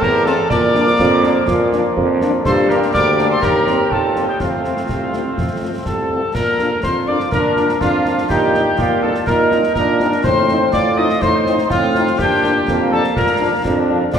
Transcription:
Already playing: trombone section E3 C4
0.01 tuba E2, woodwind section G4, cornet A#4, piccolo A#5, concert bass drum
0.25 french horn section E3 C4, woodwind section F4, cornet A4, piccolo A5, snare
0.50 tuba A#2, trombone section F3 A#3, woodwind section A#4, cornet D5, piccolo D6, concert bass drum, snare, crash
0.75 french horn section F3 A#3 D4, snare
0.87 snare
0.99 tuba F2, concert bass drum, snare
1.23 french horn section F3 A#3 D4, snare
1.48 tuba A#2, concert bass drum, snare
1.72 french horn section F3 A#3 D4, snare
1.97 tuba F2, concert bass drum
2.21 french horn section F3 A#3 D4, snare
2.45 tuba G2, trombone section G3 A#3, woodwind section A4, cornet C5, piccolo C6, concert bass drum, snare, crash
2.69 french horn section G3 A#3 D4, woodwind section G4, cornet A#4, piccolo A#5, snare
2.82 snare
2.93 tuba D2, woodwind section A#4, cornet D5, piccolo D6, concert bass drum, snare
3.18 french horn section G3 A#3 D4, snare
3.30 woodwind section A4, cornet C5, piccolo C6
3.41 tuba D#2, trombone section C4, woodwind section G4, cornet A#4, piccolo A#5, concert bass drum, snare
3.67 french horn section G3 A#3 C4, snare
3.91 tuba D#2, woodwind section F4, cornet A4, piccolo A5, concert bass drum
4.15 french horn section G3 A#3 C4, snare
4.28 woodwind section D#4, cornet G4, piccolo G5
4.40 tuba F2, trombone section A3 C4, woodwind section C4, cornet F4, piccolo F5, concert bass drum, snare, crash
4.64 french horn section F3 A3 C4, snare
4.77 snare
4.89 tuba C2, concert bass drum, snare
5.13 french horn section F3 A3 C4, snare
5.37 tuba F2, concert bass drum, snare
5.62 french horn section F3 A3 C4
5.85 tuba C2, cornet A4, woodwind section A4, piccolo A5, concert bass drum, snare
6.11 french horn section F3 A3 C4
6.34 tuba A#2, cornet A#4, woodwind section A#4, piccolo A#5, concert bass drum, snare, crash
6.59 french horn section F3 A#3 D4, snare
6.83 tuba F2, trombone section F4, cornet C5, woodwind section C5, piccolo C6, concert bass drum, snare
7.07 french horn section F3 A#3 D4, cornet D5, woodwind section D5, piccolo D6
7.20 snare
7.31 tuba A#2, trombone section D4, cornet A#4, woodwind section A#4, piccolo A#5, concert bass drum, snare
7.56 french horn section F3 A#3 D4, snare
7.69 snare
7.80 tuba F2, trombone section D4, woodwind section F4, cornet F4, piccolo F5, concert bass drum, snare
8.05 french horn section F3 A#3 D4, snare
8.18 snare
8.29 tuba A#2, trombone section D#4, cornet G4, woodwind section G4, piccolo G5, concert bass drum, snare, crash
8.54 french horn section G3 C4 D#4, snare
8.78 tuba A#2, trombone section F4, concert bass drum, snare
9.02 french horn section G3 C4 D#4, woodwind section A4, cornet A4, piccolo A5
9.15 snare
9.26 tuba A#2, trombone section D#4, cornet A#4, woodwind section A#4, piccolo A#5, concert bass drum, snare
9.51 french horn section G3 C4 D#4, snare
9.63 snare
9.75 tuba A#2, trombone section D4, cornet A#4, woodwind section A#4, piccolo A#5, concert bass drum, snare
9.99 french horn section G3 C4 D#4, snare
10.12 snare
10.23 tuba A2, trombone section C4, woodwind section C5, cornet C5, piccolo C6, concert bass drum, snare, crash
10.48 french horn section F3 C4 D#4, snare
10.72 tuba A2, trombone section F4, woodwind section D5, cornet D5, piccolo D6, concert bass drum, snare
10.97 french horn section F3 C4 D#4, woodwind section D#5, cornet D#5, piccolo D#6
11.10 snare
11.22 tuba A2, trombone section D#4, woodwind section C5, cornet C5, piccolo C6, concert bass drum, snare
11.46 french horn section F3 C4 D#4, snare
11.58 snare
11.70 tuba A2, trombone section C4, woodwind section F4, cornet F4, piccolo F5, concert bass drum, snare
11.94 french horn section F3 C4 D#4, snare
12.07 snare
12.18 tuba A#2, trombone section D4, cornet G4, woodwind section G4, piccolo G5, concert bass drum, snare, crash
12.43 french horn section F3 A#3 D4, snare
12.67 tuba F2, trombone section A#3, concert bass drum, snare
12.92 french horn section F3 A#3 D4, woodwind section A4, cornet A4, piccolo A5
13.04 snare
13.16 tuba A#2, cornet A#4, woodwind section A#4, piccolo A#5, concert bass drum, snare
13.40 french horn section F3 A#3 D4
13.65 tuba F2, trombone section D4, concert bass drum, snare
13.89 french horn section F3 A#3 D4
14.13 tuba F2, trombone section F4, woodwind section D5, cornet D5, piccolo D6, concert bass drum, snare, crash

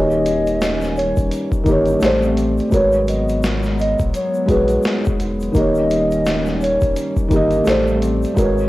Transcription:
Already playing: sub bass D#1, felt piano D#3 A#3 B4 C#5 G#5, analog synth pad D#3 G3 C#4, soft synth lead D#5
0.00 felt piano G4
0.11 shaker
0.26 closed hi-hat, shaker
0.46 closed hi-hat, shaker
0.61 snare, closed hi-hat, shaker
0.81 snare, shaker
0.96 soft synth lead C#5, closed hi-hat, shaker
1.16 sub bass D#1, kick, closed hi-hat, shaker
1.31 closed hi-hat, shaker
1.52 kick, shaker
1.63 sub bass G1, felt piano D#3 A#3, kick, closed hi-hat, shaker
1.69 felt piano G4 C#5
1.86 closed hi-hat, shaker
1.99 sub bass A1, felt piano A3 G4 A4, analog synth pad A3 C4, snare, shaker
2.03 soft synth lead C5, felt piano C5 D5, closed hi-hat
2.22 shaker
2.37 closed hi-hat, shaker
2.57 closed hi-hat, shaker
2.70 sub bass G#1, analog synth pad F#3 G#3 B3, felt piano G#3 F#4 A#4, kick, shaker
2.74 felt piano B4 C#5, soft synth lead C#5, closed hi-hat
2.92 shaker
3.08 soft synth lead D#5, closed hi-hat, shaker
3.28 closed hi-hat, shaker
3.43 snare, closed hi-hat, shaker
3.63 snare, shaker
3.79 soft synth lead D#5, closed hi-hat, shaker
3.99 sub bass B1, kick, closed hi-hat, shaker
4.14 soft synth lead C#5, closed hi-hat, shaker
4.34 shaker
4.46 sub bass A#1, felt piano G#3 F#4 G#4, kick, closed hi-hat, shaker
4.51 soft synth lead B4, felt piano B4 C#5
4.68 closed hi-hat, shaker
4.83 soft synth lead G#4, snare, shaker
4.87 closed hi-hat
5.05 kick, shaker
5.20 sub bass E1, closed hi-hat, shaker
5.40 closed hi-hat, shaker
5.52 sub bass D#1, felt piano D#3 A#3, analog synth pad D#3 G3 C#4, kick, shaker
5.56 felt piano G4 C#5, soft synth lead D#5, closed hi-hat
5.75 shaker
5.90 closed hi-hat, shaker
6.11 closed hi-hat, shaker
6.25 snare, closed hi-hat, shaker
6.46 snare, shaker
6.61 soft synth lead C#5, closed hi-hat, shaker
6.81 sub bass D#1, kick, closed hi-hat, shaker
6.96 closed hi-hat, shaker
7.17 kick, shaker
7.28 sub bass G1, felt piano D#3 A#3, kick, closed hi-hat, shaker
7.33 felt piano G4 D#5
7.51 closed hi-hat, shaker
7.64 sub bass A1, analog synth pad G3 A3 C4, felt piano A3 G4 A4, snare, shaker
7.68 soft synth lead C5, felt piano C5 D5, closed hi-hat
7.87 shaker
8.02 closed hi-hat, shaker
8.22 closed hi-hat, shaker
8.34 sub bass G#1, analog synth pad F#3 G#3 B3, felt piano G#3 F#4 A#4, kick, shaker
8.38 felt piano B4 C#5, soft synth lead C#5, closed hi-hat
8.58 shaker

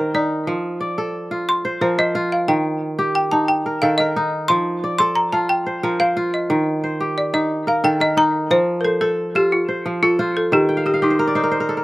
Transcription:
Already playing: kora D#3 D#4 G4 A#4 A5, balafon A#4
0.14 kora D#4, balafon D5
0.47 kora F3
0.81 kora D5
0.98 kora A4
1.31 kora F4
1.49 balafon C6
1.65 kora C5
1.81 kora F3 A#4, balafon C5
1.98 kora C5, balafon D#5
2.15 kora F4
2.32 balafon F5
2.48 kora D#3, balafon G5
2.99 kora G4
3.15 balafon G5
3.31 kora D#4, balafon A5
3.48 balafon G5
3.66 kora A#4
3.82 kora D#3 A4, balafon F5
3.98 kora A#4, balafon D#5
4.16 kora D#4
4.48 kora F3, balafon C6
4.84 kora D5
4.99 kora A4, balafon C6
5.15 balafon A#5
5.33 kora F4, balafon A5
5.49 balafon G5
5.66 kora C5
5.83 kora F3 A#4
6.00 kora C5, balafon F5
6.17 kora F4
6.34 balafon D#5
6.50 kora D#3
6.84 kora C5
7.00 kora G4
7.18 balafon D5
7.33 kora D#4, balafon D#5
7.67 kora A#4, balafon F5
7.84 kora D#3 A4, balafon G5
8.00 kora A#4, balafon D#5
8.17 kora D#4, balafon A#5
8.51 kora F3, balafon C5
8.81 balafon A4 A#4, kora C5
9.01 kora A4, balafon A4
9.35 kora F4, balafon G4
9.52 balafon F4
9.68 kora C5
9.86 kora F3
10.03 balafon F4, kora A4
10.19 kora F4 C5
10.37 balafon A4
10.52 kora D#3, balafon G4
10.69 kora G5
10.77 kora F5
10.86 balafon G4, kora D#5
10.94 kora F5
11.02 balafon D#4, kora G4 D#5
11.10 kora C5
11.19 kora A#4
11.27 kora D5
11.35 kora D#4 C5
11.44 kora A#4
11.51 kora C5
11.60 kora A#4
11.69 kora A4
11.77 kora A#4

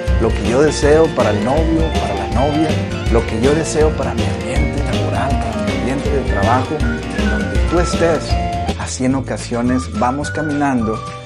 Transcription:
Already playing: clean electric guitar C5
0.07 upright bass A#1, steel-string acoustic guitar A#2 F3 G#3 D4 F4, clean electric guitar A#2 F3, kick, ride
0.28 clean electric guitar A#2 F3 A#4, steel-string acoustic guitar G#3 D4 F4, kick, ride
0.44 upright bass D#2, clean electric guitar A#2 G3, steel-string acoustic guitar A#2 F3 G#3 D4 F4, snare, ride
0.66 clean electric guitar A#2 F3, steel-string acoustic guitar G#3 D4 F4, muted upright bass stroke, snare, ride
0.81 upright bass F2, clean electric guitar A#2 F3, steel-string acoustic guitar F3 G#3 D4 F4, kick, ride
1.03 clean electric guitar A#2 F3, steel-string acoustic guitar G#3 D4 F4, muted upright bass stroke, ride
1.19 upright bass G2, clean electric guitar A#2 G3 A#4, steel-string acoustic guitar A#2 F3 G#3 D4 F4, snare, ride
1.40 clean electric guitar A#2 F3 C5, steel-string acoustic guitar G#3 D4 F4, muted upright bass stroke, ride
1.55 upright bass A#1, clean electric guitar A#2 F3 D5, steel-string acoustic guitar A#2 F3 G#3 D4 F4, kick, ride
1.78 clean electric guitar A#2 F3, steel-string acoustic guitar G#3 D4 F4, kick, ride
1.92 upright bass D#2, clean electric guitar A#2 G3 F5, steel-string acoustic guitar A#2 F3 G#3 D4 F4, snare, ride
2.14 clean electric guitar A#2 F3 G5, steel-string acoustic guitar G#3 D4 F4, snare, ride
2.31 upright bass F2, clean electric guitar A#2 F3, steel-string acoustic guitar F3 G#3 D4 F4, kick, ride
2.51 clean electric guitar A#2 F3 F5, steel-string acoustic guitar D4 F4, muted upright bass stroke, ride
2.56 steel-string acoustic guitar G#3
2.67 upright bass G2, clean electric guitar A#2 G3 D5, steel-string acoustic guitar A#2 F3 G#3 D4 F4, snare, ride
2.89 clean electric guitar A#2 F3 C5, steel-string acoustic guitar G#3 D4 F4, muted upright bass stroke, ride
3.06 upright bass A#1, clean electric guitar A#2 F3, steel-string acoustic guitar A#2 F3 G#3 D4 F4, kick, ride
3.27 clean electric guitar A#2 F3 A#4, steel-string acoustic guitar G#3 D4 F4, muted upright bass stroke, ride
3.43 upright bass D#2, clean electric guitar A#2 G3, steel-string acoustic guitar A#2 F3 G#3 D4 F4, snare, ride
3.65 clean electric guitar A#2 F3, steel-string acoustic guitar G#3 D4 F4, muted upright bass stroke, ride
3.80 upright bass F2, clean electric guitar A#2 F3, steel-string acoustic guitar F3 G#3 D4 F4, kick, ride
4.02 clean electric guitar A#2 F3, steel-string acoustic guitar G#3 D4 F4, muted upright bass stroke, ride
4.17 upright bass G2, steel-string acoustic guitar A#2 F3 G#3 D4 F4, clean electric guitar A#2 G3 A#4, snare, ride
4.40 clean electric guitar A#2 F3 C5, steel-string acoustic guitar G#3 D4 F4, muted upright bass stroke, ride
4.56 upright bass D#2, steel-string acoustic guitar D#3 A#3 C#4 G4, clean electric guitar D#3 A#3 C#5, kick, ride
4.78 clean electric guitar D#3 A#3, steel-string acoustic guitar A#3 C#4 G4, kick, ride
4.92 upright bass G#2, steel-string acoustic guitar D#3 A#3 C#4 G4, clean electric guitar D#3 C4 D#5, snare, ride
5.14 clean electric guitar D#3 A#3 F5, steel-string acoustic guitar A#3 C#4 G4, muted upright bass stroke, ride
5.30 upright bass A#2, clean electric guitar D#3 A#3, steel-string acoustic guitar D#3 A#3 C#4 G4, kick, ride
5.51 clean electric guitar D#3 A#3 D#5, steel-string acoustic guitar A#3 C#4 G4, muted upright bass stroke, ride
5.67 upright bass C3, clean electric guitar D#3 C4 C#5, steel-string acoustic guitar D#3 A#3 C#4 G4, snare, ride
5.89 clean electric guitar D#3 A#3 C5, steel-string acoustic guitar A#3 C#4 G4, muted upright bass stroke, ride
6.05 upright bass D#2, clean electric guitar D#3 A#3, steel-string acoustic guitar D#3 A#3 C#4 G4, kick, ride
6.25 clean electric guitar D#3 A#3 A#4, steel-string acoustic guitar A#3 C#4 G4, kick, ride
6.43 upright bass G#2, steel-string acoustic guitar D#3 A#3 C#4 G4, clean electric guitar D#3 C4, snare, ride
6.65 clean electric guitar D#3 A#3, steel-string acoustic guitar A#3 C#4 G4, muted upright bass stroke, ride
6.79 upright bass A#2, clean electric guitar D#3 A#3, steel-string acoustic guitar D#3 A#3 C#4 G4, kick, ride
7.02 clean electric guitar D#3 A#3, steel-string acoustic guitar A#3 C#4 G4, muted upright bass stroke, ride
7.16 upright bass C2, steel-string acoustic guitar D#3 A#3 C#4 G4, clean electric guitar D#3 C4 A#4, snare, ride
7.38 clean electric guitar D#3 A#3 C5, steel-string acoustic guitar A#3 C#4 G4, ride
7.55 upright bass A#1, steel-string acoustic guitar A#2 F3 G#3 D4 F4, clean electric guitar A#2 F3, kick, ride
7.77 clean electric guitar A#2 F3, steel-string acoustic guitar G#3 D4 F4, kick, ride
7.91 upright bass D#2, clean electric guitar A#2 G3 D5, steel-string acoustic guitar A#2 F3 G#3 D4 F4, snare, ride
8.14 clean electric guitar A#2 F3, steel-string acoustic guitar G#3 D4 F4, muted upright bass stroke, ride
8.29 upright bass F2, clean electric guitar A#2 F3 F5, steel-string acoustic guitar F3 G#3 D4 F4, kick, ride
8.52 clean electric guitar A#2 F3, steel-string acoustic guitar G#3 D4 F4, muted upright bass stroke, ride
8.66 upright bass D#2, clean electric guitar A#2 G3 G5, steel-string acoustic guitar A#2 F3 G#3 D4 F4, snare, ride

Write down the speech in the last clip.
lo que yo deseo para el novio, para la novia, lo que yo deseo para mi ambiente laboral, para mi ambiente de trabajo, en donde tú estés. Así en ocasiones vamos caminando